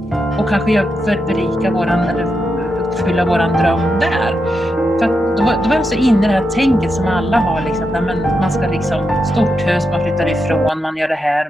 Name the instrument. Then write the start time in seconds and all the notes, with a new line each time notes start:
grand piano
Already playing: D2 A2 A3 F4 G4
0.11 D2 F5
0.40 A4
0.70 A#4
0.99 A4
1.27 A2 A#4
1.57 A3 A4
1.87 A#1 F5
2.15 A4
2.43 A#4
2.71 A4
2.98 F2 A#4
3.26 A3 A4
3.54 E2 G5
3.83 A#4
4.15 C5
4.46 A#4
4.77 E3 C5
5.08 A#3 A#4
5.40 A1 A5
5.72 A4
6.06 A#4
6.38 A4
6.70 E2 A#4
7.03 A3 A4
7.35 F#1 A5
7.65 A3 A4
7.95 A#4
8.24 G1 G5
8.53 A#3 A#4
8.83 C5
9.09 G1 A5
9.39 C5
9.66 D5
9.95 C5
10.21 G2 D5
10.50 C4 C5